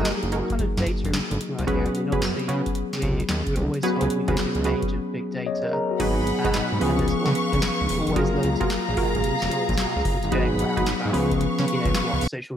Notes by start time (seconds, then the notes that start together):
Already playing: F#3 A#3 D#4 F#4 G#4
0.05 F#1, snare, clap, closed hi-hat
0.23 F#1, closed hi-hat
0.32 D#4 F#4 G#4 A#4, closed hi-hat
0.50 kick, closed hi-hat
0.59 F#2, kick, closed hi-hat
0.77 F#2, snare, closed hi-hat
0.86 kick, closed hi-hat
1.04 F#1, kick, closed hi-hat
1.14 G#1, snare, clap, closed hi-hat
1.31 G#1, closed hi-hat
1.41 closed hi-hat
1.59 C2, closed hi-hat
1.67 C#2 F#3 B3 C#4 F#4 G#4 B4, kick, closed hi-hat
1.86 closed hi-hat
1.95 closed hi-hat
2.12 F#2 C#4 F#4 G#4 B4, kick, closed hi-hat
2.21 F#2, snare, clap, closed hi-hat
2.39 closed hi-hat
2.48 C#3 C#4 F#4 G#4 B4, closed hi-hat
2.66 kick, closed hi-hat
2.75 closed hi-hat
2.93 snare, closed hi-hat
3.02 C#2, kick, closed hi-hat
3.20 closed hi-hat
3.29 D#2, snare, clap, closed hi-hat
3.47 kick, closed hi-hat
3.56 C2, closed hi-hat
3.74 closed hi-hat
3.83 F#3 B3 C#4 F#4 G#4 B4, closed hi-hat
4.01 C#2, closed hi-hat
4.10 closed hi-hat
4.28 D#2 C#4 F#4 G#4 B4, kick, closed hi-hat
4.37 C#2, snare, clap, closed hi-hat
4.55 C#2, closed hi-hat
4.64 C#4 F#4 G#4 B4, closed hi-hat
4.82 kick, closed hi-hat
5.46 C#5 D#5
5.64 A#4
5.73 G#4 A#5
5.91 F#4
6.00 G#1 F#3 B3 D#4 F#4 G#4 B4 F#5 B5, kick, closed hi-hat, crash
6.27 closed hi-hat
6.44 G#1 D#4 F#4 G#4 B4, kick, closed hi-hat
6.54 G#2, snare, clap, closed hi-hat
6.72 G#2
6.80 C#2 F3 B3 C#4 F4 G#4 B4 F5 C#6, open hi-hat
6.99 kick, closed hi-hat
7.08 closed hi-hat
7.26 C#3, snare
7.35 closed hi-hat
7.53 C#2, kick, closed hi-hat
7.62 snare, clap, closed hi-hat
7.81 C#2
7.89 E1, open hi-hat
8.07 F1, closed hi-hat
8.15 F#1 F#3 A#3 F4 F#4 G#4 A#4 F5 A#5, kick, closed hi-hat
8.24 G#4
8.43 C#2, closed hi-hat
8.60 F4 F#4 G#4 A#4, kick, closed hi-hat
8.70 snare, clap, closed hi-hat
8.89 A#1
8.97 F4 F#4 G#4 A#4, kick, open hi-hat
9.15 G#1, kick, closed hi-hat
9.24 closed hi-hat
9.42 F1, snare
9.51 closed hi-hat
9.69 A#1, kick, closed hi-hat
9.78 snare, clap, closed hi-hat
9.96 C#2
10.05 F#1, kick, open hi-hat
10.23 G1, closed hi-hat
10.31 G#1 F#3 B3 D#4 F#4 G#4 B4 F#5 B5, kick, closed hi-hat
10.59 closed hi-hat
10.77 G#1 D#4 F#4 G#4 B4, kick, closed hi-hat
10.86 G#2, snare, clap, closed hi-hat
11.05 G#2
11.12 C#2 F3 B3 C#4 F4 G#4 B4 F5 C#6, open hi-hat
11.31 kick, closed hi-hat
11.41 closed hi-hat
11.59 C#3, snare
11.68 closed hi-hat
11.85 C#2, kick, closed hi-hat
11.95 snare, clap, closed hi-hat
12.13 C#2
12.21 B1, open hi-hat